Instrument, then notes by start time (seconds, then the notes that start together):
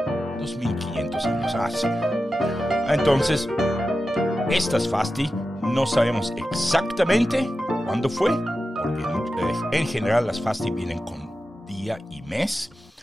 upright piano
0.06 F1 F2 A#4 D5
0.35 F3 A#3 D4
0.65 F1 F2
0.95 F3 A3 C4 C5 D#5
1.13 D#5 G5
1.23 A#1 A#2 D5 F5
1.43 D#5 G5
1.53 F3 A#3 D4 D5 F5
1.73 A#4 D5
1.83 A#1 A#2 D5 F5
2.02 C5 D#5
2.11 G#3 A#3 D4 A#4 D5
2.32 D5 F5
2.40 D#1 D#2 A#4 D#5
2.59 A#4 D5
2.70 G3 A#3 D4 D5 F5
2.90 C5 D#5
2.98 D1 D2 A#4 D5
3.19 A4 C5
3.29 F3 A#3 D4
3.49 G4 A#4
3.58 D#1 D#2 A#4 D5
3.79 D5 F5
3.87 G3 A#3 D4 A#4 D#5
4.07 A#4 D5
4.16 D#1 D#2 F#3 A#3 D#4 A#4 F5
4.37 D#5 F#5
4.46 F1 F2 G3 A3 D#4 A4 D5
4.66 A4 C5
4.74 A#1 A#2 F4 A#4
5.03 A1 A2
5.33 G1 G2
5.62 A1 A2 C5 C6
5.83 A#4 A#5
5.92 A#1 A#2 C5 C6
6.13 A#4 F5 A#5
6.22 F3 A#3 D4
6.41 C5 C6
6.51 F1 F2
6.71 D5 A#5 D6
6.80 F3 A#3 D4
7.06 D#5 D#6
7.10 A#1 A#2
7.30 D5 D6
7.39 F3 A3 C4
7.59 C5 C6
7.68 A#1 A#2 A4 A5
7.88 G4 G5
7.98 F3 A3 C4
8.17 C5 C6
8.26 A#1 A#2 D#5 D#6
8.46 F5 F6
8.55 F#3 A#3 D#4
8.76 D#5 D#6
8.84 D#2 D#3
9.04 D5 D6
9.14 F#3 A#3 D#4 C5 C6
9.33 A#4 A#5
9.42 A#1 A#2 C5 C6
9.62 D#5 C6 D#6
9.72 F3 A3 C4
10.02 A#1 A#2
10.31 F3 A3 C4
10.59 A#1 F2 F3 A#3 D4 F4 A#5